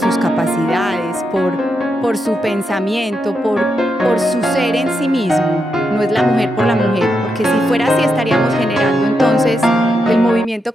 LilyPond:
<<
  \new Staff \with { instrumentName = "Grand piano" } { \time 4/4 \key bes \minor \tempo 4 = 69 << { bes'2.~ bes'8 r8 | des''16 c''16 des''16 ees''16 f''4 ges''4 ees''8 des''16 c''16~ | c''4 c''8 des''4. f''8 ees''16 des''16 | } \\ { des'16 ees'16 f'16 ges'16 f'16 ees'16 des'16 c'16 des'8 ees'16 f'16 ees'8 des'16 c'16 | des'16 f'16 ees'8 des'8 f'8 ees'8 f'8 ges'8 aes'8 | a'8 des'8 ees'8 f'16 ees'16 des'8 c'8 bes4 | } >> }
  \new Staff \with { instrumentName = "Grand piano" } { \clef bass \time 4/4 \key bes \minor bes2.~ bes8 r8 | bes8 ges8 f4 ees8 des8 c8 bes,8 | a,8 f8 ees8 c8 des8 ees8 f8 ges8 | }
>>